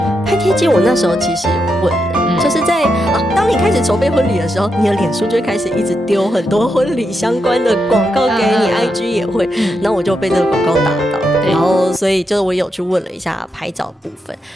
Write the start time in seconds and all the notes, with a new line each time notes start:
Already playing: A#4 G5
0.04 G#2
0.26 G#4 F5
0.50 D#4 C5
0.74 F3 G#3 C4 F4 D5
1.09 D#5
1.21 F5
1.44 F2 C5 A5
1.68 D5 A#5
1.91 E5 C6
2.14 F3 A3 C4 F5 D6
2.38 E5 C6
2.61 F5 D6
2.83 E2 G3 A3 E4 E5 C#6
3.07 C#5 A5
3.30 A#4 G5
3.54 F2 F3 A3 D4 A4 F5
4.13 E5
4.25 G2 A#4 F5
4.72 A#4 G5
4.97 F3 A#3 D4 D5 A#5
5.21 A4 F5
5.47 F4 D5
5.71 C3 F3 A3 C4 F4 C5
6.46 C3 E3 G3 C4
7.21 F3
7.45 F4 A4 C5
7.69 F3 A#4 D5
7.92 G3 E5
8.04 G5
8.16 G4 F5
8.28 A5
8.41 G3 E5 G5
8.65 F3 A4 C5
8.89 F4
9.12 F3
9.37 F4
9.60 F3
9.84 F4
10.07 C3
10.30 C4 E4 G4
10.53 C3 F4 A4
10.75 D3 B4
10.88 D5
10.99 D4 A4 C5
11.23 D3 D5
11.34 B4
11.47 C3 E4 G4
11.71 C4